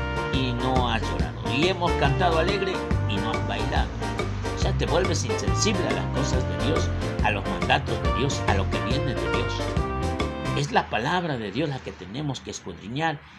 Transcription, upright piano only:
0.16 0.29 A#3 loud
0.16 0.29 D4 medium
0.16 0.29 F4 medium
0.16 0.30 A#4 loud
0.59 0.72 A#3 medium
0.59 0.72 D4 medium
0.59 0.72 F4 medium
0.59 0.72 A#4 loud
1.01 1.15 A#3 loud
1.01 1.15 D4 medium
1.01 1.15 F4 medium
1.01 1.15 A#4 loud
1.44 1.57 A#3 medium
1.44 1.58 D4 medium
1.44 1.58 F4 medium
1.44 1.58 A#4 loud
1.87 2.00 A#3 loud
1.87 2.01 D4 medium
1.87 2.01 F4 medium
1.87 2.01 A#4 loud
2.30 2.43 A#3 medium
2.30 2.43 D4 medium
2.30 2.43 F4 medium
2.30 2.44 A#4 loud
2.73 2.86 A#3 medium
2.73 2.86 D4 medium
2.73 2.86 F4 medium
2.73 2.87 A#4 loud
3.16 3.29 A#3 medium
3.16 3.29 D4 medium
3.16 3.29 G4 medium
3.16 3.29 A#4 medium
3.59 3.72 A#3 loud
3.59 3.72 D4 medium
3.59 3.72 G4 medium
3.59 3.72 A#4 loud
4.01 4.14 A#3 medium
4.01 4.15 D4 medium
4.01 4.15 G4 medium
4.01 4.15 A#4 medium
4.44 4.57 A#3 medium
4.44 4.57 D4 medium
4.44 4.58 G4 medium
4.44 4.58 A#4 loud
4.87 5.00 C4 medium
4.87 5.00 D#4 medium
4.87 5.01 G4 medium
4.87 5.01 C5 loud
5.30 5.43 C4 medium
5.30 5.43 D#4 medium
5.30 5.43 G4 medium
5.30 5.44 C5 loud
5.72 5.86 C4 medium
5.72 5.86 D#4 medium
5.72 5.86 G4 medium
5.72 5.86 C5 loud
6.16 6.29 C4 loud
6.16 6.29 D#4 medium
6.16 6.29 G4 medium
6.16 6.29 C5 loud
6.59 6.72 C4 medium
6.59 6.72 F4 medium
6.59 6.72 A4 medium
6.59 6.72 C5 medium
7.01 7.14 C4 loud
7.01 7.14 F4 medium
7.01 7.15 A4 medium
7.01 7.15 C5 loud
7.44 7.57 C4 medium
7.44 7.58 F4 medium
7.44 7.58 A4 medium
7.44 7.58 C5 loud
7.87 8.00 C4 medium
7.87 8.00 F4 medium
7.87 8.01 A4 medium
7.87 8.01 C5 medium
8.30 8.43 D4 medium
8.30 8.43 F4 medium
8.30 8.43 A#4 medium
8.30 8.44 D5 loud
8.73 8.86 D4 medium
8.73 8.86 F4 medium
8.73 8.86 A#4 medium
8.73 8.86 D5 loud
9.16 9.29 D4 medium
9.16 9.29 F4 medium
9.16 9.29 A#4 medium
9.16 9.29 D5 loud
9.58 9.72 D4 medium
9.58 9.72 F4 medium
9.58 9.72 A#4 medium
9.58 9.72 D5 loud
10.01 10.15 C4 medium
10.01 10.15 E4 medium
10.01 10.15 G4 medium
10.01 10.15 C5 loud
10.45 10.57 C4 loud
10.45 10.58 E4 medium
10.45 10.58 G4 medium
10.45 10.58 C5 loud

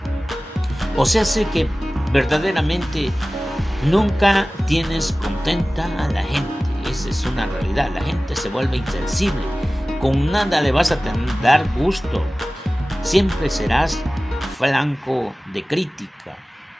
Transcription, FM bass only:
0.00 0.32 C#2 loud
0.30 0.42 D#1 medium
0.80 1.16 D#1 loud
1.20 1.54 D#1 loud
1.57 1.92 D#1 loud
1.95 2.33 C#2 loud
2.32 2.44 D#1 medium
2.83 3.23 A#1 medium
3.22 3.56 D#1 medium
3.58 3.94 D#1 loud
3.98 4.35 C#2 loud
4.34 4.46 D#1 medium
4.84 5.20 D#1 loud
5.23 5.57 D#1 loud
5.60 5.95 D#1 medium
5.99 6.37 C#2 loud
6.36 6.47 D#1 medium
6.86 7.22 D#1 loud
7.25 7.59 D#1 loud
7.62 7.97 D#1 loud
8.00 8.39 C#2 loud
8.37 8.49 D#1 medium
8.88 9.23 D#1 loud
9.27 9.61 D#1 loud
9.63 9.99 D#1 loud
10.02 10.40 C#2 medium
10.39 10.51 D#1 medium
10.89 11.25 D#1 loud
11.28 11.38 A#1 medium
11.65 12.01 D#1 loud
12.04 12.42 C#2 loud
12.40 12.52 D#1 medium
12.90 13.26 D#1 loud
13.30 13.64 D#1 loud
13.67 14.02 D#1 loud
14.05 14.44 C#2 loud
14.42 14.54 D#1 medium

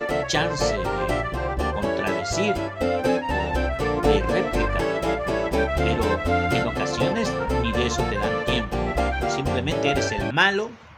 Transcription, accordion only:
0.09 0.23 E5 medium
0.23 0.33 C#5 medium
0.34 0.48 D5 medium
0.49 0.59 C5 medium
0.59 0.67 D5 medium
0.68 0.75 E5 medium
0.76 0.84 C5 medium
0.84 0.97 A#4 medium
0.97 1.08 C5 medium
1.09 1.22 E5 medium
1.23 1.33 D5 medium
1.34 1.47 C5 medium
1.47 1.53 G4 medium
1.58 1.71 D5 medium
1.72 1.82 C5 medium
1.83 1.96 C#5 medium
1.97 2.07 D5 medium
2.07 2.20 E5 medium
2.21 2.31 F5 medium
2.32 2.45 E5 medium
2.47 2.56 F5 medium
2.58 2.65 E5 medium
2.66 2.73 D5 medium
2.75 2.82 E5 medium
2.83 2.95 F5 medium
2.97 3.06 G5 medium
3.08 3.20 G#5 medium
3.22 3.31 A#5 medium
3.31 3.38 A5 medium
3.39 3.46 A#5 loud
3.46 3.54 A5 medium
3.55 3.69 G5 medium
3.69 3.79 E5 medium
3.80 3.93 D5 medium
3.95 4.05 F4 medium
4.06 4.18 A4 medium
4.20 4.29 C5 medium
4.31 4.43 D5 medium
4.44 4.54 E5 loud
4.55 4.68 C5 medium
4.69 4.78 D5 loud
4.79 4.92 C#5 medium
4.93 5.03 E5 medium
5.05 5.17 F5 medium
5.18 5.28 D5 medium
5.29 5.42 C#5 medium
5.43 5.49 E5 loud
5.54 5.66 G5 medium
5.67 5.77 E5 loud
5.79 5.91 F5 loud
5.93 6.02 A4 medium
6.03 6.16 C5 medium
6.17 6.26 E5 medium
6.28 6.63 F5 loud
6.67 6.76 E5 loud
6.76 6.89 D5 medium
6.90 7.00 F4 medium
7.00 7.13 A4 medium
7.13 7.24 C5 medium
7.25 7.38 D5 medium
7.38 7.49 A#4 medium
7.50 7.63 A4 medium
7.63 7.73 C5 medium
7.74 7.87 D5 medium
7.89 7.98 F4 medium
8.00 8.12 A4 medium
8.13 8.23 C5 medium
8.24 8.64 D5 medium
8.86 8.96 E5 medium
8.97 9.10 F5 medium
9.11 9.21 G5 loud
9.23 9.35 F5 medium
9.85 9.95 F5 medium
9.95 10.09 G5 medium
10.09 10.19 A5 loud
10.21 10.31 G5 medium

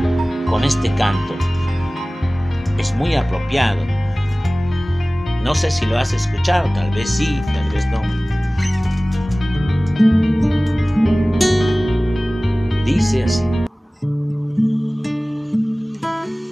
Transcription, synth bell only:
0.19 0.30 A#5 medium
0.47 0.57 C6 medium
0.58 0.74 D#6 medium
1.03 1.13 D#6 medium
1.13 1.39 C6 medium
1.40 1.56 C6 medium
1.68 1.84 A#5 medium
1.97 2.12 C6 medium

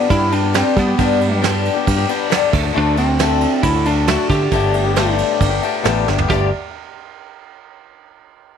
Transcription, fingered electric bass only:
0.10 0.62 G2 loud
0.77 0.94 G3 loud
0.99 1.68 G2 loud
1.87 2.04 G2 loud
2.53 2.70 D2 loud
2.77 3.45 D2 loud
3.64 4.15 D2 loud
4.30 4.47 D3 loud
4.52 5.21 G1 loud
5.41 5.58 G1 loud
5.85 6.05 A1 medium
6.08 6.28 G1 medium
6.30 6.51 G1 loud

